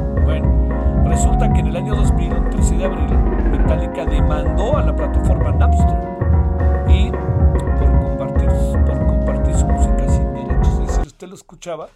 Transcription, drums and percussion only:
0.05 shaker
0.17 cross-stick, open hi-hat, shaker
0.32 cross-stick, shaker
0.43 kick, high agogo, shaker
0.70 cross-stick, open hi-hat, high agogo, shaker
0.85 shaker
0.97 kick, low woodblock, shaker
1.12 cross-stick, high agogo, shaker
1.24 open hi-hat, shaker
1.39 shaker
1.51 kick, high agogo, shaker
1.66 shaker
1.78 open hi-hat, high agogo, shaker
1.92 cross-stick, shaker
2.04 kick, high agogo, low woodblock, shaker
2.19 shaker
2.31 cross-stick, open hi-hat, shaker
2.46 cross-stick, shaker
2.58 kick, high agogo, shaker
2.84 cross-stick, snare, open hi-hat, high agogo, shaker
3.00 shaker
3.11 kick, snare, low woodblock, shaker
3.19 snare
3.26 snare, high agogo, shaker
3.32 snare
3.38 snare, open hi-hat, shaker
3.46 snare
3.53 snare, shaker
3.59 snare
3.65 kick, high agogo, shaker
3.80 shaker
3.92 open hi-hat, high agogo, shaker
4.07 cross-stick, shaker
4.19 kick, high agogo, low woodblock, shaker
4.33 shaker
4.46 cross-stick, open hi-hat, shaker
4.60 cross-stick, shaker
4.72 kick, high agogo, shaker
4.99 cross-stick, open hi-hat, high agogo, shaker
5.14 shaker
5.26 kick, low woodblock, shaker
5.41 cross-stick, high agogo, shaker
5.53 open hi-hat, shaker
5.68 shaker
5.79 kick, high agogo, shaker
5.94 shaker
6.06 open hi-hat, high agogo, shaker
6.21 cross-stick, shaker
6.33 kick, high agogo, low woodblock, shaker
6.48 shaker
6.60 cross-stick, open hi-hat, shaker
6.75 cross-stick, shaker
6.86 kick, high agogo, shaker
7.13 cross-stick, snare, open hi-hat, high agogo, shaker
7.28 shaker
7.40 kick, low woodblock, shaker
7.55 cross-stick, snare, high agogo, shaker
7.67 cross-stick, open hi-hat, shaker
7.82 snare, shaker
7.94 kick, high agogo, shaker
8.09 shaker
8.21 open hi-hat, high agogo, shaker
8.35 cross-stick, shaker
8.48 kick, high agogo, low woodblock, shaker
8.62 shaker
8.74 cross-stick, open hi-hat, shaker
8.89 cross-stick, shaker
9.01 kick, high agogo, shaker
9.27 cross-stick, open hi-hat, high agogo, shaker
9.43 shaker
9.54 kick, low woodblock, shaker
9.69 cross-stick, high agogo, shaker
9.82 open hi-hat, shaker
9.97 shaker
10.08 kick, high agogo, shaker
10.23 shaker
10.35 open hi-hat, high agogo, shaker
10.50 cross-stick, shaker
10.62 kick, high agogo, low woodblock, shaker
10.76 shaker
10.89 cross-stick, open hi-hat, shaker

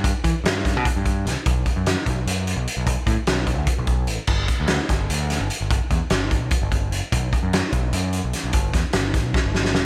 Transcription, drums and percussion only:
0.04 kick, closed hi-hat
0.24 kick, closed hi-hat
0.45 snare, closed hi-hat
0.65 kick, snare, closed hi-hat
0.85 kick, closed hi-hat
1.05 kick, closed hi-hat
1.27 snare, closed hi-hat
1.46 kick, closed hi-hat
1.66 kick, closed hi-hat
1.86 snare, closed hi-hat
2.06 kick, closed hi-hat
2.27 closed hi-hat
2.47 closed hi-hat
2.67 closed hi-hat
2.87 kick, closed hi-hat
3.07 kick, closed hi-hat
3.27 snare, closed hi-hat
3.47 kick, closed hi-hat
3.67 kick, closed hi-hat
3.87 kick, closed hi-hat
4.07 closed hi-hat
4.27 kick, crash
4.48 kick, closed hi-hat
4.67 snare, closed hi-hat
4.89 kick, snare, closed hi-hat
5.10 closed hi-hat
5.30 snare, closed hi-hat
5.50 closed hi-hat
5.70 kick, closed hi-hat
5.91 kick, closed hi-hat
6.10 snare, closed hi-hat
6.31 kick, closed hi-hat
6.51 kick, closed hi-hat
6.72 kick, closed hi-hat
6.92 closed hi-hat
7.12 kick, closed hi-hat
7.33 kick, closed hi-hat
7.53 snare, closed hi-hat
7.72 kick, closed hi-hat
7.93 closed hi-hat
8.13 closed hi-hat
8.33 snare, closed hi-hat
8.53 kick, closed hi-hat
8.74 kick, snare, closed hi-hat
8.93 snare, closed hi-hat
9.14 kick, snare, closed hi-hat
9.34 kick, snare
9.55 snare
9.65 snare
9.75 snare

